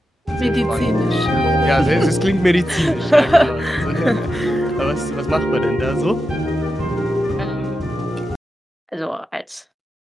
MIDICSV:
0, 0, Header, 1, 8, 480
1, 0, Start_track
1, 0, Key_signature, -3, "major"
1, 0, Tempo, 334262
1, 396, Time_signature, 6, 3, 24, 8
1, 11996, End_track
2, 0, Start_track
2, 0, Title_t, "Trumpet section"
2, 0, Program_c, 0, 61
2, 399, Note_on_c, 0, 79, 92
2, 843, Note_off_c, 0, 79, 0
2, 885, Note_on_c, 0, 72, 82
2, 1326, Note_off_c, 0, 72, 0
2, 1348, Note_on_c, 0, 74, 80
2, 1578, Note_on_c, 0, 75, 107
2, 1591, Note_off_c, 0, 74, 0
2, 1808, Note_off_c, 0, 75, 0
2, 1810, Note_on_c, 0, 79, 127
2, 2962, Note_off_c, 0, 79, 0
2, 3257, Note_on_c, 0, 79, 78
2, 3486, Note_off_c, 0, 79, 0
2, 3504, Note_on_c, 0, 75, 70
2, 3737, Note_on_c, 0, 74, 69
2, 3746, Note_off_c, 0, 75, 0
2, 3983, Note_off_c, 0, 74, 0
2, 3985, Note_on_c, 0, 72, 73
2, 4094, Note_off_c, 0, 72, 0
2, 4217, Note_on_c, 0, 70, 66
2, 4327, Note_off_c, 0, 70, 0
2, 4457, Note_on_c, 0, 72, 64
2, 4574, Note_off_c, 0, 72, 0
2, 4598, Note_on_c, 0, 74, 61
2, 4650, Note_off_c, 0, 74, 0
2, 4718, Note_on_c, 0, 75, 86
2, 4937, Note_off_c, 0, 75, 0
2, 4943, Note_on_c, 0, 70, 70
2, 5168, Note_off_c, 0, 70, 0
2, 5191, Note_on_c, 0, 72, 67
2, 5301, Note_off_c, 0, 72, 0
2, 5342, Note_on_c, 0, 74, 70
2, 5432, Note_on_c, 0, 75, 78
2, 5438, Note_off_c, 0, 74, 0
2, 5653, Note_off_c, 0, 75, 0
2, 5668, Note_on_c, 0, 74, 77
2, 5908, Note_off_c, 0, 74, 0
2, 5908, Note_on_c, 0, 72, 69
2, 6016, Note_off_c, 0, 72, 0
2, 6151, Note_on_c, 0, 70, 83
2, 6258, Note_off_c, 0, 70, 0
2, 6395, Note_on_c, 0, 68, 74
2, 6502, Note_off_c, 0, 68, 0
2, 6624, Note_on_c, 0, 70, 69
2, 6738, Note_off_c, 0, 70, 0
2, 6755, Note_on_c, 0, 72, 83
2, 6863, Note_off_c, 0, 72, 0
2, 6866, Note_on_c, 0, 74, 98
2, 6974, Note_off_c, 0, 74, 0
2, 7112, Note_on_c, 0, 70, 87
2, 7219, Note_off_c, 0, 70, 0
2, 7340, Note_on_c, 0, 68, 76
2, 7450, Note_off_c, 0, 68, 0
2, 7574, Note_on_c, 0, 70, 98
2, 8725, Note_off_c, 0, 70, 0
2, 9023, Note_on_c, 0, 79, 107
2, 9132, Note_off_c, 0, 79, 0
2, 9254, Note_on_c, 0, 75, 84
2, 9366, Note_off_c, 0, 75, 0
2, 9490, Note_on_c, 0, 74, 81
2, 9603, Note_off_c, 0, 74, 0
2, 9750, Note_on_c, 0, 72, 90
2, 9974, Note_off_c, 0, 72, 0
2, 9991, Note_on_c, 0, 70, 79
2, 10215, Note_off_c, 0, 70, 0
2, 10241, Note_on_c, 0, 72, 70
2, 10357, Note_off_c, 0, 72, 0
2, 10372, Note_on_c, 0, 74, 70
2, 10463, Note_on_c, 0, 75, 83
2, 10474, Note_off_c, 0, 74, 0
2, 10708, Note_off_c, 0, 75, 0
2, 10719, Note_on_c, 0, 70, 74
2, 10940, Note_off_c, 0, 70, 0
2, 10964, Note_on_c, 0, 72, 60
2, 11199, Note_off_c, 0, 72, 0
2, 11205, Note_on_c, 0, 74, 69
2, 11647, Note_off_c, 0, 74, 0
2, 11676, Note_on_c, 0, 77, 64
2, 11904, Note_off_c, 0, 77, 0
2, 11921, Note_on_c, 0, 77, 64
2, 11996, Note_off_c, 0, 77, 0
2, 11996, End_track
3, 0, Start_track
3, 0, Title_t, "Woodwind section"
3, 0, Program_c, 1, 71
3, 404, Note_on_c, 1, 79, 85
3, 846, Note_off_c, 1, 79, 0
3, 874, Note_on_c, 1, 72, 74
3, 1320, Note_off_c, 1, 72, 0
3, 1363, Note_on_c, 1, 74, 74
3, 1468, Note_off_c, 1, 74, 0
3, 1591, Note_on_c, 1, 75, 89
3, 1815, Note_off_c, 1, 75, 0
3, 1832, Note_on_c, 1, 79, 102
3, 2973, Note_off_c, 1, 79, 0
3, 3277, Note_on_c, 1, 70, 52
3, 6094, Note_off_c, 1, 70, 0
3, 6152, Note_on_c, 1, 70, 61
3, 6153, Note_on_c, 1, 65, 62
3, 8975, Note_off_c, 1, 65, 0
3, 8975, Note_off_c, 1, 70, 0
3, 9037, Note_on_c, 1, 70, 62
3, 9044, Note_on_c, 1, 67, 66
3, 10418, Note_off_c, 1, 70, 0
3, 10485, Note_on_c, 1, 72, 59
3, 11200, Note_off_c, 1, 72, 0
3, 11201, Note_off_c, 1, 67, 0
3, 11202, Note_on_c, 1, 70, 52
3, 11203, Note_on_c, 1, 68, 50
3, 11898, Note_off_c, 1, 70, 0
3, 11915, Note_on_c, 1, 70, 46
3, 11919, Note_on_c, 1, 67, 46
3, 11920, Note_off_c, 1, 68, 0
3, 11996, Note_off_c, 1, 67, 0
3, 11996, Note_off_c, 1, 70, 0
3, 11996, End_track
4, 0, Start_track
4, 0, Title_t, "Euphonium"
4, 0, Program_c, 2, 58
4, 393, Note_on_c, 2, 67, 80
4, 1063, Note_off_c, 2, 67, 0
4, 1121, Note_on_c, 2, 63, 77
4, 1786, Note_off_c, 2, 63, 0
4, 1829, Note_on_c, 2, 60, 104
4, 2562, Note_on_c, 2, 58, 79
4, 2583, Note_off_c, 2, 60, 0
4, 2916, Note_off_c, 2, 58, 0
4, 3993, Note_on_c, 2, 67, 56
4, 5373, Note_off_c, 2, 67, 0
4, 5415, Note_on_c, 2, 63, 54
4, 6091, Note_off_c, 2, 63, 0
4, 6141, Note_on_c, 2, 65, 82
4, 7528, Note_off_c, 2, 65, 0
4, 7573, Note_on_c, 2, 67, 81
4, 8305, Note_on_c, 2, 65, 71
4, 8326, Note_off_c, 2, 67, 0
4, 9021, Note_on_c, 2, 63, 73
4, 9042, Note_off_c, 2, 65, 0
4, 9746, Note_off_c, 2, 63, 0
4, 9765, Note_on_c, 2, 67, 71
4, 10429, Note_off_c, 2, 67, 0
4, 10488, Note_on_c, 2, 63, 65
4, 11215, Note_on_c, 2, 65, 53
4, 11237, Note_off_c, 2, 63, 0
4, 11921, Note_off_c, 2, 65, 0
4, 11929, Note_on_c, 2, 67, 53
4, 11996, Note_off_c, 2, 67, 0
4, 11996, End_track
5, 0, Start_track
5, 0, Title_t, "French horn section"
5, 0, Program_c, 3, 60
5, 628, Note_on_c, 3, 58, 57
5, 628, Note_on_c, 3, 63, 58
5, 630, Note_on_c, 3, 70, 53
5, 716, Note_off_c, 3, 58, 0
5, 716, Note_off_c, 3, 63, 0
5, 717, Note_off_c, 3, 70, 0
5, 858, Note_on_c, 3, 58, 54
5, 859, Note_on_c, 3, 63, 59
5, 862, Note_on_c, 3, 70, 61
5, 948, Note_off_c, 3, 58, 0
5, 949, Note_off_c, 3, 63, 0
5, 951, Note_off_c, 3, 70, 0
5, 1340, Note_on_c, 3, 58, 67
5, 1341, Note_on_c, 3, 63, 65
5, 1343, Note_on_c, 3, 70, 62
5, 1430, Note_off_c, 3, 58, 0
5, 1430, Note_off_c, 3, 63, 0
5, 1432, Note_off_c, 3, 70, 0
5, 1582, Note_on_c, 3, 58, 67
5, 1584, Note_on_c, 3, 70, 66
5, 1585, Note_on_c, 3, 63, 65
5, 1670, Note_off_c, 3, 58, 0
5, 1672, Note_off_c, 3, 70, 0
5, 1673, Note_off_c, 3, 63, 0
5, 2065, Note_on_c, 3, 70, 82
5, 2067, Note_on_c, 3, 58, 85
5, 2067, Note_on_c, 3, 63, 82
5, 2153, Note_off_c, 3, 70, 0
5, 2154, Note_off_c, 3, 58, 0
5, 2155, Note_off_c, 3, 63, 0
5, 2307, Note_on_c, 3, 70, 84
5, 2310, Note_on_c, 3, 63, 83
5, 2311, Note_on_c, 3, 58, 82
5, 2394, Note_off_c, 3, 70, 0
5, 2397, Note_off_c, 3, 63, 0
5, 2398, Note_off_c, 3, 58, 0
5, 2794, Note_on_c, 3, 58, 71
5, 2794, Note_on_c, 3, 63, 78
5, 2799, Note_on_c, 3, 70, 79
5, 2879, Note_off_c, 3, 63, 0
5, 2880, Note_off_c, 3, 58, 0
5, 2883, Note_off_c, 3, 70, 0
5, 3032, Note_on_c, 3, 58, 64
5, 3033, Note_on_c, 3, 70, 61
5, 3034, Note_on_c, 3, 63, 63
5, 3118, Note_off_c, 3, 58, 0
5, 3118, Note_off_c, 3, 70, 0
5, 3119, Note_off_c, 3, 63, 0
5, 3510, Note_on_c, 3, 58, 41
5, 3513, Note_on_c, 3, 63, 46
5, 3513, Note_on_c, 3, 70, 43
5, 3596, Note_off_c, 3, 58, 0
5, 3598, Note_off_c, 3, 70, 0
5, 3599, Note_off_c, 3, 63, 0
5, 3749, Note_on_c, 3, 70, 41
5, 3752, Note_on_c, 3, 58, 41
5, 3754, Note_on_c, 3, 63, 45
5, 3835, Note_off_c, 3, 70, 0
5, 3838, Note_off_c, 3, 58, 0
5, 3840, Note_off_c, 3, 63, 0
5, 4229, Note_on_c, 3, 70, 48
5, 4230, Note_on_c, 3, 63, 45
5, 4234, Note_on_c, 3, 58, 47
5, 4316, Note_off_c, 3, 63, 0
5, 4316, Note_off_c, 3, 70, 0
5, 4319, Note_off_c, 3, 58, 0
5, 4462, Note_on_c, 3, 63, 45
5, 4464, Note_on_c, 3, 58, 44
5, 4464, Note_on_c, 3, 70, 47
5, 4550, Note_off_c, 3, 63, 0
5, 4551, Note_off_c, 3, 58, 0
5, 4551, Note_off_c, 3, 70, 0
5, 4938, Note_on_c, 3, 58, 50
5, 4939, Note_on_c, 3, 63, 45
5, 4944, Note_on_c, 3, 70, 47
5, 5027, Note_off_c, 3, 58, 0
5, 5027, Note_off_c, 3, 63, 0
5, 5031, Note_off_c, 3, 70, 0
5, 5184, Note_on_c, 3, 70, 47
5, 5185, Note_on_c, 3, 63, 48
5, 5187, Note_on_c, 3, 58, 46
5, 5272, Note_off_c, 3, 63, 0
5, 5272, Note_off_c, 3, 70, 0
5, 5274, Note_off_c, 3, 58, 0
5, 5663, Note_on_c, 3, 63, 52
5, 5665, Note_on_c, 3, 58, 49
5, 5668, Note_on_c, 3, 70, 51
5, 5751, Note_off_c, 3, 63, 0
5, 5752, Note_off_c, 3, 58, 0
5, 5755, Note_off_c, 3, 70, 0
5, 5902, Note_on_c, 3, 58, 51
5, 5902, Note_on_c, 3, 63, 49
5, 5903, Note_on_c, 3, 70, 52
5, 5990, Note_off_c, 3, 58, 0
5, 5990, Note_off_c, 3, 63, 0
5, 5991, Note_off_c, 3, 70, 0
5, 6384, Note_on_c, 3, 65, 52
5, 6386, Note_on_c, 3, 58, 53
5, 6387, Note_off_c, 3, 65, 0
5, 6387, Note_on_c, 3, 65, 56
5, 6473, Note_off_c, 3, 58, 0
5, 6474, Note_off_c, 3, 65, 0
5, 6613, Note_on_c, 3, 65, 59
5, 6615, Note_on_c, 3, 58, 53
5, 6620, Note_off_c, 3, 65, 0
5, 6620, Note_on_c, 3, 65, 58
5, 6704, Note_off_c, 3, 58, 0
5, 6708, Note_off_c, 3, 65, 0
5, 7109, Note_on_c, 3, 58, 55
5, 7110, Note_on_c, 3, 65, 56
5, 7113, Note_off_c, 3, 65, 0
5, 7113, Note_on_c, 3, 65, 58
5, 7195, Note_off_c, 3, 58, 0
5, 7198, Note_off_c, 3, 65, 0
5, 7340, Note_on_c, 3, 65, 60
5, 7341, Note_off_c, 3, 65, 0
5, 7341, Note_on_c, 3, 65, 52
5, 7342, Note_on_c, 3, 58, 56
5, 7429, Note_off_c, 3, 65, 0
5, 7430, Note_off_c, 3, 58, 0
5, 7826, Note_on_c, 3, 58, 60
5, 7829, Note_on_c, 3, 65, 64
5, 7834, Note_off_c, 3, 65, 0
5, 7834, Note_on_c, 3, 65, 57
5, 7913, Note_off_c, 3, 58, 0
5, 7919, Note_off_c, 3, 65, 0
5, 8059, Note_on_c, 3, 65, 58
5, 8061, Note_on_c, 3, 58, 60
5, 8064, Note_off_c, 3, 65, 0
5, 8064, Note_on_c, 3, 65, 57
5, 8149, Note_off_c, 3, 58, 0
5, 8152, Note_off_c, 3, 65, 0
5, 8542, Note_on_c, 3, 65, 57
5, 8544, Note_on_c, 3, 58, 59
5, 8630, Note_off_c, 3, 65, 0
5, 8632, Note_off_c, 3, 58, 0
5, 8780, Note_on_c, 3, 65, 56
5, 8783, Note_off_c, 3, 65, 0
5, 8783, Note_on_c, 3, 65, 57
5, 8787, Note_on_c, 3, 58, 60
5, 8871, Note_off_c, 3, 65, 0
5, 8874, Note_off_c, 3, 58, 0
5, 9263, Note_on_c, 3, 58, 60
5, 9266, Note_on_c, 3, 67, 58
5, 9269, Note_on_c, 3, 63, 58
5, 9351, Note_off_c, 3, 58, 0
5, 9353, Note_off_c, 3, 67, 0
5, 9356, Note_off_c, 3, 63, 0
5, 9504, Note_on_c, 3, 67, 54
5, 9506, Note_on_c, 3, 58, 57
5, 9509, Note_on_c, 3, 63, 56
5, 9592, Note_off_c, 3, 67, 0
5, 9593, Note_off_c, 3, 58, 0
5, 9596, Note_off_c, 3, 63, 0
5, 9987, Note_on_c, 3, 58, 53
5, 9988, Note_on_c, 3, 63, 57
5, 9988, Note_on_c, 3, 67, 52
5, 10075, Note_off_c, 3, 58, 0
5, 10075, Note_off_c, 3, 63, 0
5, 10075, Note_off_c, 3, 67, 0
5, 10218, Note_on_c, 3, 58, 51
5, 10218, Note_on_c, 3, 67, 53
5, 10219, Note_on_c, 3, 63, 52
5, 10308, Note_off_c, 3, 58, 0
5, 10308, Note_off_c, 3, 67, 0
5, 10309, Note_off_c, 3, 63, 0
5, 10706, Note_on_c, 3, 63, 49
5, 10706, Note_on_c, 3, 67, 52
5, 10709, Note_on_c, 3, 60, 51
5, 10794, Note_off_c, 3, 63, 0
5, 10794, Note_off_c, 3, 67, 0
5, 10796, Note_off_c, 3, 60, 0
5, 10945, Note_on_c, 3, 60, 45
5, 10950, Note_on_c, 3, 67, 51
5, 10952, Note_on_c, 3, 63, 49
5, 11034, Note_off_c, 3, 60, 0
5, 11037, Note_off_c, 3, 67, 0
5, 11039, Note_off_c, 3, 63, 0
5, 11425, Note_on_c, 3, 56, 43
5, 11427, Note_on_c, 3, 70, 43
5, 11430, Note_on_c, 3, 65, 43
5, 11514, Note_off_c, 3, 56, 0
5, 11515, Note_off_c, 3, 70, 0
5, 11517, Note_off_c, 3, 65, 0
5, 11661, Note_on_c, 3, 56, 38
5, 11664, Note_on_c, 3, 65, 39
5, 11666, Note_on_c, 3, 70, 40
5, 11750, Note_off_c, 3, 56, 0
5, 11753, Note_off_c, 3, 65, 0
5, 11754, Note_off_c, 3, 70, 0
5, 11996, End_track
6, 0, Start_track
6, 0, Title_t, "Trombone section"
6, 0, Program_c, 4, 61
6, 376, Note_on_c, 4, 58, 65
6, 381, Note_on_c, 4, 51, 63
6, 2963, Note_off_c, 4, 58, 0
6, 2965, Note_off_c, 4, 51, 0
6, 11996, End_track
7, 0, Start_track
7, 0, Title_t, "Tuba"
7, 0, Program_c, 5, 58
7, 404, Note_on_c, 5, 39, 72
7, 998, Note_off_c, 5, 39, 0
7, 1117, Note_on_c, 5, 34, 84
7, 1714, Note_off_c, 5, 34, 0
7, 1837, Note_on_c, 5, 39, 99
7, 2434, Note_off_c, 5, 39, 0
7, 2552, Note_on_c, 5, 34, 94
7, 3151, Note_off_c, 5, 34, 0
7, 3272, Note_on_c, 5, 39, 60
7, 3870, Note_off_c, 5, 39, 0
7, 3993, Note_on_c, 5, 34, 59
7, 4590, Note_off_c, 5, 34, 0
7, 4704, Note_on_c, 5, 39, 57
7, 5306, Note_off_c, 5, 39, 0
7, 5424, Note_on_c, 5, 34, 68
7, 6026, Note_off_c, 5, 34, 0
7, 6149, Note_on_c, 5, 38, 66
7, 6748, Note_off_c, 5, 38, 0
7, 6871, Note_on_c, 5, 38, 68
7, 7470, Note_off_c, 5, 38, 0
7, 7587, Note_on_c, 5, 38, 75
7, 8188, Note_off_c, 5, 38, 0
7, 8305, Note_on_c, 5, 38, 73
7, 8907, Note_off_c, 5, 38, 0
7, 9025, Note_on_c, 5, 39, 76
7, 9572, Note_off_c, 5, 39, 0
7, 9753, Note_on_c, 5, 34, 70
7, 10353, Note_off_c, 5, 34, 0
7, 10478, Note_on_c, 5, 36, 61
7, 11076, Note_off_c, 5, 36, 0
7, 11202, Note_on_c, 5, 34, 54
7, 11798, Note_off_c, 5, 34, 0
7, 11920, Note_on_c, 5, 39, 47
7, 11996, Note_off_c, 5, 39, 0
7, 11996, End_track
8, 0, Start_track
8, 0, Title_t, "Drums"
8, 395, Note_on_c, 9, 35, 71
8, 395, Note_on_c, 9, 38, 67
8, 395, Note_on_c, 9, 49, 44
8, 539, Note_off_c, 9, 35, 0
8, 539, Note_off_c, 9, 38, 0
8, 539, Note_off_c, 9, 49, 0
8, 874, Note_on_c, 9, 38, 49
8, 1017, Note_off_c, 9, 38, 0
8, 1109, Note_on_c, 9, 35, 81
8, 1109, Note_on_c, 9, 38, 66
8, 1253, Note_off_c, 9, 35, 0
8, 1253, Note_off_c, 9, 38, 0
8, 1825, Note_on_c, 9, 35, 78
8, 1825, Note_on_c, 9, 38, 73
8, 1968, Note_off_c, 9, 35, 0
8, 1968, Note_off_c, 9, 38, 0
8, 2309, Note_on_c, 9, 38, 58
8, 2453, Note_off_c, 9, 38, 0
8, 2544, Note_on_c, 9, 35, 88
8, 2544, Note_on_c, 9, 38, 73
8, 2688, Note_off_c, 9, 35, 0
8, 2688, Note_off_c, 9, 38, 0
8, 3266, Note_on_c, 9, 35, 68
8, 3266, Note_on_c, 9, 38, 56
8, 3266, Note_on_c, 9, 49, 39
8, 3409, Note_off_c, 9, 35, 0
8, 3409, Note_off_c, 9, 38, 0
8, 3409, Note_off_c, 9, 49, 0
8, 3991, Note_on_c, 9, 35, 71
8, 3991, Note_on_c, 9, 38, 56
8, 4135, Note_off_c, 9, 35, 0
8, 4135, Note_off_c, 9, 38, 0
8, 4710, Note_on_c, 9, 35, 67
8, 4710, Note_on_c, 9, 38, 64
8, 4853, Note_off_c, 9, 35, 0
8, 4853, Note_off_c, 9, 38, 0
8, 5187, Note_on_c, 9, 38, 44
8, 5330, Note_off_c, 9, 38, 0
8, 5419, Note_on_c, 9, 35, 73
8, 5419, Note_on_c, 9, 38, 60
8, 5562, Note_off_c, 9, 35, 0
8, 5562, Note_off_c, 9, 38, 0
8, 6134, Note_on_c, 9, 35, 70
8, 6134, Note_on_c, 9, 38, 51
8, 6278, Note_off_c, 9, 35, 0
8, 6278, Note_off_c, 9, 38, 0
8, 6860, Note_on_c, 9, 35, 66
8, 6860, Note_on_c, 9, 38, 58
8, 7004, Note_off_c, 9, 35, 0
8, 7004, Note_off_c, 9, 38, 0
8, 7585, Note_on_c, 9, 35, 69
8, 7585, Note_on_c, 9, 38, 69
8, 7729, Note_off_c, 9, 35, 0
8, 7729, Note_off_c, 9, 38, 0
8, 8060, Note_on_c, 9, 38, 45
8, 8204, Note_off_c, 9, 38, 0
8, 8304, Note_on_c, 9, 35, 75
8, 8304, Note_on_c, 9, 38, 59
8, 8447, Note_off_c, 9, 35, 0
8, 8447, Note_off_c, 9, 38, 0
8, 9026, Note_on_c, 9, 35, 72
8, 9026, Note_on_c, 9, 38, 54
8, 9026, Note_on_c, 9, 49, 28
8, 9169, Note_off_c, 9, 35, 0
8, 9169, Note_off_c, 9, 38, 0
8, 9169, Note_off_c, 9, 49, 0
8, 9750, Note_on_c, 9, 35, 75
8, 9750, Note_on_c, 9, 38, 59
8, 9893, Note_off_c, 9, 35, 0
8, 9893, Note_off_c, 9, 38, 0
8, 10474, Note_on_c, 9, 35, 67
8, 10474, Note_on_c, 9, 38, 65
8, 10617, Note_off_c, 9, 35, 0
8, 10617, Note_off_c, 9, 38, 0
8, 10955, Note_on_c, 9, 38, 46
8, 11099, Note_off_c, 9, 38, 0
8, 11193, Note_on_c, 9, 35, 65
8, 11193, Note_on_c, 9, 38, 56
8, 11336, Note_off_c, 9, 35, 0
8, 11336, Note_off_c, 9, 38, 0
8, 11914, Note_on_c, 9, 35, 65
8, 11914, Note_on_c, 9, 38, 50
8, 11996, Note_off_c, 9, 35, 0
8, 11996, Note_off_c, 9, 38, 0
8, 11996, End_track
0, 0, End_of_file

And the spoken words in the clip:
sehr spannend. Medizinisch. Ja, sehr, das klingt medizinisch. Ja, genau. Aber was, was macht man denn da so? Ähm, also als